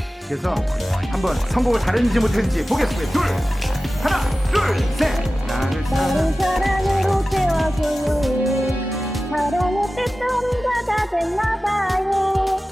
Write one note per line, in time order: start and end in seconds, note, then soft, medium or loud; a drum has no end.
0.57 0.78 F#1 loud
0.57 8.03 A3 medium
0.57 8.06 C#4 medium
0.57 8.03 F#4 medium
0.57 8.03 G#4 medium
0.57 kick loud
0.57 closed hi-hat medium
0.57 shaker medium
0.70 8.07 A3 medium
0.70 shaker soft
0.80 1.02 F#2 loud
0.80 open hi-hat loud
0.90 8.07 F#5 medium
0.90 closed hi-hat medium
0.90 high woodblock medium
0.90 shaker medium
1.03 kick loud
1.03 snare loud
1.03 closed hi-hat medium
1.03 shaker medium
1.17 8.07 G#5 medium
1.17 shaker soft
1.27 1.62 E1 loud
1.27 open hi-hat loud
1.40 closed hi-hat medium
1.40 shaker medium
1.50 kick loud
1.50 closed hi-hat medium
1.50 shaker medium
1.64 1.85 F#1 loud
1.64 shaker soft
1.74 open hi-hat loud
1.81 closed hi-hat medium
1.87 2.08 F#2 medium
1.87 closed hi-hat medium
1.87 shaker medium
1.97 kick loud
1.97 snare loud
1.97 closed hi-hat medium
1.97 shaker medium
2.11 2.32 F#1 loud
2.11 high woodblock medium
2.11 shaker soft
2.21 open hi-hat loud
2.34 2.55 F#1 medium
2.34 closed hi-hat medium
2.34 shaker medium
2.44 kick loud
2.44 closed hi-hat medium
2.44 shaker medium
2.57 shaker soft
2.68 open hi-hat loud
2.80 3.02 F#1 loud
2.80 snare soft
2.80 closed hi-hat medium
2.80 high woodblock medium
2.80 shaker medium
2.91 kick loud
2.91 snare loud
2.91 closed hi-hat medium
2.91 shaker medium
3.04 3.36 F#2 loud
3.04 open hi-hat medium
3.04 shaker soft
3.14 open hi-hat loud
3.28 closed hi-hat medium
3.28 shaker medium
3.38 3.73 F#1 loud
3.38 kick loud
3.38 closed hi-hat medium
3.38 shaker medium
3.51 high woodblock medium
3.51 shaker soft
3.61 open hi-hat loud
3.68 closed hi-hat medium
3.75 3.96 F#1 loud
3.75 closed hi-hat medium
3.75 shaker medium
3.84 kick loud
3.84 snare loud
3.84 closed hi-hat medium
3.84 shaker medium
3.98 4.30 F#1 loud
3.98 shaker soft
4.08 open hi-hat loud
4.21 closed hi-hat medium
4.21 shaker medium
4.32 4.53 F#1 loud
4.32 kick loud
4.32 closed hi-hat medium
4.32 shaker medium
4.45 shaker soft
4.55 4.77 F#2 loud
4.55 open hi-hat loud
4.68 closed hi-hat medium
4.68 high woodblock medium
4.68 shaker medium
4.78 kick loud
4.78 snare loud
4.78 closed hi-hat medium
4.78 shaker medium
4.92 shaker soft
5.02 5.37 E1 loud
5.02 open hi-hat loud
5.15 closed hi-hat medium
5.15 shaker medium
5.25 kick loud
5.25 closed hi-hat medium
5.25 shaker medium
5.39 5.60 F#1 loud
5.39 shaker soft
5.49 5.65 C#5 medium
5.49 open hi-hat loud
5.55 closed hi-hat medium
5.62 5.83 F#2 loud
5.62 closed hi-hat medium
5.62 shaker medium
5.72 kick loud
5.72 snare loud
5.72 closed hi-hat medium
5.72 shaker medium
5.85 6.07 F#1 medium
5.85 high woodblock medium
5.85 shaker soft
5.96 6.04 C#5 medium
5.96 open hi-hat loud
6.09 6.30 F#1 medium
6.09 6.15 C#5 medium
6.09 closed hi-hat medium
6.09 shaker medium
6.19 kick loud
6.19 closed hi-hat medium
6.19 shaker medium
6.32 shaker soft
6.42 6.79 C#5 loud
6.42 open hi-hat loud
6.55 6.77 F#1 loud
6.55 snare soft
6.55 closed hi-hat medium
6.55 high woodblock medium
6.55 shaker medium
6.66 kick loud
6.66 snare loud
6.66 closed hi-hat medium
6.66 shaker medium
6.79 7.11 F#2 loud
6.79 open hi-hat medium
6.79 shaker soft
6.89 open hi-hat loud
7.03 closed hi-hat soft
7.03 shaker medium
7.13 kick loud
7.13 closed hi-hat medium
7.13 shaker medium
7.26 high woodblock medium
7.26 shaker soft
7.36 7.58 F#1 loud
7.36 open hi-hat loud
7.43 closed hi-hat medium
7.50 closed hi-hat soft
7.50 shaker medium
7.59 kick loud
7.59 snare loud
7.59 closed hi-hat medium
7.59 shaker medium
7.73 shaker soft
7.83 open hi-hat loud
7.97 closed hi-hat medium
7.97 shaker medium
8.07 8.28 F#1 loud
8.07 9.90 C#4 medium
8.07 kick loud
8.07 open hi-hat medium
8.15 9.90 A4 medium
8.22 9.90 F#5 medium
8.28 9.90 G#5 medium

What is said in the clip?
그래서 한번 선곡을 잘했는지 못했는지 보겠습니다. 둘, 하나, 둘, 셋. 나를 사랑. 사랑으로 채워줘요. 사랑의 다 됐나봐요.